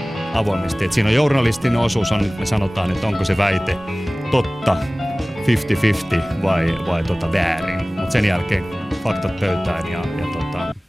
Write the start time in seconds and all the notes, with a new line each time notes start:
Already playing: E2 E3 B3 D4 G#4
0.00 B3 D4 G#4
0.14 E3 D4 G#4 C#5, floor tom
0.19 B3
0.34 E2 C#4, kick, floor tom
0.44 floor tom
0.52 D4 E5, mid tom
0.62 E3, floor tom
0.71 A4 C#5, kick
0.89 E2 E3, floor tom
1.09 D4, kick, floor tom
1.17 E3
1.27 C#5, floor tom
1.37 floor tom
1.44 E2 B2 G#4, kick
1.62 F#2 C#4 E5
1.74 floor tom
1.82 C#4, kick, floor tom
1.91 E4, floor tom
2.01 F#4 E5, mid tom
2.09 C#2, floor tom
2.20 F#3 C#5, kick, snare
2.30 floor tom, mid tom
2.37 C#2 E4 A4, floor tom
2.57 kick, floor tom
2.65 F#2
2.75 F#2 E4 C#5, floor tom
2.84 C#2 F#4, floor tom
2.95 C#4, kick, snare
3.12 F#2 A3 E5, mid tom
3.24 mid tom
3.31 F#2 C#4, kick, floor tom
3.42 E4, floor tom
3.51 G#4 E5, mid tom
3.60 F#3, floor tom
3.69 F#3 C#5, kick
3.87 F#2 E4 G#4, floor tom
4.07 D2 D3 C4, kick, floor tom
4.17 D3
4.25 F#4 C5, floor tom
4.35 floor tom
4.44 D3 A4, kick
4.62 A3 E5
4.73 D2, floor tom
4.81 C#2 C#3 C4, kick, floor tom
4.91 floor tom
4.99 C#4 F5, mid tom
5.09 G1, floor tom
5.18 C3 C#5, kick, snare
5.29 floor tom, mid tom
5.36 C2 C#3 A4, floor tom
5.56 D2 D3 C#4, kick, floor tom
5.65 D2
5.74 G#2 E4 C#5, floor tom
5.85 floor tom
5.94 F#2 F#4, kick, snare
6.11 E2 F#3 E5, mid tom
6.22 mid tom
6.30 E2 C#4, kick, floor tom
6.41 floor tom
6.48 D4 E5, mid tom
6.57 E3, floor tom
6.66 A4 C#5, kick
6.85 E2 E3, floor tom
7.05 D4, kick, floor tom
7.14 E3
7.23 C#5, floor tom
7.33 floor tom
7.42 E2 E3, kick
7.60 F#2 C#4 E5
7.70 floor tom
7.79 E4, kick, floor tom
7.89 floor tom
7.97 F#4 E5, mid tom
8.07 C#2, floor tom
8.16 F#3 C#5, kick, snare
8.26 floor tom, mid tom
8.34 C#2 E4 A4, floor tom
8.54 kick, floor tom
8.63 F#2
8.71 F#2 F#4 C#5, floor tom
8.82 C#2, floor tom
8.91 C#4, kick, snare
9.09 F#2 A3 E5, mid tom
9.18 mid tom
9.28 F#2 C#4, kick, floor tom
9.38 E4, floor tom
9.47 G#4 E5, mid tom
9.56 F#3, floor tom
9.66 F#3 C#5, kick
9.84 A1 E4 G#4, floor tom
10.03 D2 D3 C4, kick, floor tom
10.12 D3
10.22 F#4 C5, floor tom
10.32 floor tom
10.39 D3 A4, kick
10.59 A3 E5
10.68 D2, floor tom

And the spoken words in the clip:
avoimesti, että siinä on journalistinen osuus on, nyt me sanotaan, että onko se väite totta 50-50 vai, vai tota väärin, mutta sen jälkeen faktat pöytään ja, ja tota,